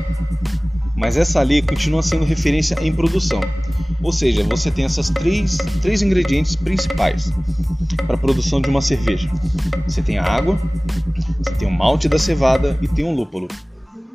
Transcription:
0.05 6.98 A1 medium
1.03 cross-stick soft
1.68 cross-stick medium
2.12 cross-stick medium
2.77 cross-stick soft
3.31 cross-stick medium
3.42 cross-stick medium
4.51 cross-stick soft
5.16 cross-stick medium
5.60 cross-stick medium
6.25 cross-stick soft
6.79 cross-stick medium
6.90 cross-stick medium
7.00 13.00 A1 medium
7.99 cross-stick medium
8.64 cross-stick medium
9.07 cross-stick medium
9.73 cross-stick medium
10.26 cross-stick medium
10.38 cross-stick medium
11.47 cross-stick soft
12.12 cross-stick medium
12.55 cross-stick medium

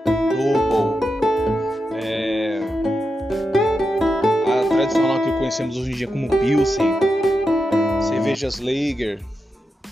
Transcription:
0.00 0.33 C#4 soft
0.00 0.07 E4 soft
0.06 0.70 A2 medium
0.06 0.29 E4 medium
0.30 0.53 G4 medium
0.54 2.82 C#4 soft
0.54 1.00 A4 medium
0.77 1.41 A2 medium
1.02 1.22 B4 medium
1.22 1.91 E4 soft
1.22 1.91 A4 medium
1.46 2.10 A2 medium
1.91 2.61 E4 soft
2.15 2.80 A2 medium
2.61 2.84 E4 soft
2.84 3.49 A2 medium
2.84 5.60 C#4 medium
3.30 5.63 G3 soft
3.53 4.18 A2 medium
3.53 3.77 A4 loud
3.79 4.01 G4 medium
4.01 4.23 E4 medium
4.22 4.87 A2 medium
4.22 4.46 A4 loud
4.47 4.70 G4 medium
4.71 4.93 E4 medium
4.91 5.57 A2 medium
4.91 5.63 E4 loud
5.61 6.27 E2 medium
6.07 8.35 G#3 soft
6.30 6.96 E2 medium
6.30 6.55 G4 loud
6.58 6.79 G4 medium
6.77 7.47 D4 soft
6.77 7.01 E4 medium
7.01 7.66 E2 medium
7.01 7.22 G4 loud
7.23 7.46 G4 medium
7.47 8.35 D4 soft
7.47 7.71 E4 medium
7.71 8.17 G#2 medium
7.71 8.35 E4 loud
8.17 8.35 A2 medium

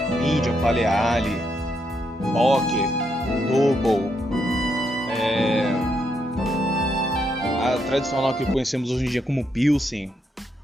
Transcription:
0.00 0.13 E5 medium
0.08 2.10 E2 medium
0.08 2.10 E3 medium
0.08 2.10 G#3 soft
0.08 2.10 B3 medium
0.08 2.11 B3 soft
0.08 2.10 E4 medium
0.08 2.10 G#4 medium
0.08 0.38 D5 medium
0.12 2.12 G#4 medium
0.37 0.52 C5 medium
0.50 0.65 D5 medium
0.63 0.89 E5 medium
0.89 1.17 D5 medium
1.15 1.94 E5 medium
2.19 3.22 B1 medium
2.19 3.22 B2 medium
2.19 3.20 E3 medium
2.19 3.21 G#3 soft
2.19 3.21 B3 medium
2.19 3.22 B3 soft
2.19 3.21 E4 medium
2.19 3.21 G#4 medium
2.19 3.02 G#5 loud
2.24 3.23 G#4 medium
3.00 3.29 F5 medium
3.25 4.26 A1 medium
3.25 4.26 A2 medium
3.25 4.25 C3 medium
3.25 4.26 A3 soft
3.25 4.26 B3 medium
3.25 4.26 B3 soft
3.25 4.26 A4 medium
3.25 3.56 E5 medium
3.29 4.27 E4 medium
3.55 3.69 C5 medium
3.67 3.93 D5 medium
4.29 5.30 B1 medium
4.29 5.30 B2 medium
4.29 5.29 D3 medium
4.29 5.30 F3 medium
4.29 5.30 B3 medium
4.29 5.30 B3 soft
4.29 5.30 D4 medium
4.29 5.30 F4 medium
4.29 5.11 B5 loud
4.33 5.31 F4 medium
5.10 5.35 A5 medium
5.33 6.35 B1 medium
5.33 6.35 B2 medium
5.33 6.34 E3 soft
5.33 6.34 G#3 medium
5.33 6.33 B3 medium
5.33 6.35 B3 medium
5.33 6.33 E4 medium
5.33 6.33 G#4 medium
5.33 6.35 G#4 medium
5.33 5.63 G#5 medium
5.62 5.77 E5 medium
5.75 6.01 G#5 medium
6.36 7.38 C2 medium
6.36 7.38 C3 medium
6.36 7.37 E3 medium
6.36 7.38 A3 medium
6.36 7.38 C4 medium
6.36 7.38 G4 medium
6.36 7.39 G4 medium
6.36 7.17 A5 loud
7.15 7.37 G5 medium
7.37 7.65 F5 medium
7.37 7.42 G5 medium
7.42 8.44 D2 medium
7.42 8.44 D3 medium
7.42 8.44 A3 soft
7.42 8.43 C4 medium
7.42 8.44 C4 soft
7.42 8.43 D4 medium
7.42 8.43 F4 medium
7.46 8.45 F4 medium
7.66 7.82 D5 medium
7.80 7.96 E5 medium
7.94 8.48 F5 medium
8.46 8.54 E2 medium
8.46 8.48 E3 medium
8.46 8.54 E3 medium
8.46 8.54 A3 medium
8.46 8.54 A3 soft
8.46 8.54 C4 medium
8.46 8.54 E4 medium
8.46 8.54 E5 medium
8.51 8.54 A4 medium

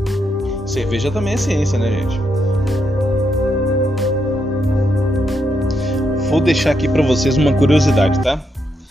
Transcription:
0.00 8.23 C2 medium
0.00 8.23 G2 medium
0.00 8.23 C4 medium
0.00 0.80 G4 loud
0.00 8.23 G4 medium
0.34 8.23 C5 medium
0.78 2.99 A#4 loud
1.92 8.23 D#5 medium
2.97 5.16 C5 loud
7.33 8.23 G4 loud

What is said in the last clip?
Cerveja também é ciência, né, gente? Vou deixar aqui para vocês uma curiosidade, tá?